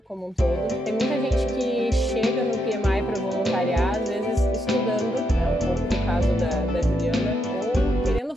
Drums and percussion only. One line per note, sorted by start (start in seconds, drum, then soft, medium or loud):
0.38 kick medium
0.38 closed hi-hat medium
0.70 closed hi-hat medium
0.86 closed hi-hat soft
1.00 snare medium
1.00 closed hi-hat medium
1.31 kick medium
1.31 closed hi-hat medium
1.48 closed hi-hat soft
1.61 closed hi-hat medium
1.92 kick medium
1.92 closed hi-hat medium
2.09 closed hi-hat soft
2.23 snare loud
2.23 closed hi-hat medium
2.53 closed hi-hat medium
2.72 closed hi-hat medium
2.84 kick medium
2.84 closed hi-hat medium
3.15 closed hi-hat medium
3.31 closed hi-hat soft
3.45 snare medium
3.45 closed hi-hat medium
3.76 kick medium
3.76 closed hi-hat medium
3.94 closed hi-hat soft
4.06 closed hi-hat medium
4.37 kick medium
4.37 closed hi-hat medium
4.54 closed hi-hat soft
4.69 snare loud
4.69 closed hi-hat medium
4.99 closed hi-hat medium
5.17 closed hi-hat soft
5.30 kick medium
5.30 closed hi-hat medium
5.61 closed hi-hat medium
5.77 closed hi-hat soft
5.91 snare medium
5.91 closed hi-hat medium
6.21 kick medium
6.21 closed hi-hat medium
6.39 closed hi-hat soft
6.51 closed hi-hat medium
6.82 kick medium
6.82 closed hi-hat medium
7.00 closed hi-hat soft
7.14 snare loud
7.14 closed hi-hat medium
7.44 closed hi-hat medium
7.62 closed hi-hat medium
7.75 kick medium
7.75 closed hi-hat medium
8.06 closed hi-hat medium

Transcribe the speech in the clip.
como um todo. Tem muita gente que chega no PMI para voluntariar, às vezes estudando, né? Um pouco do caso da, da Juliana, ou querendo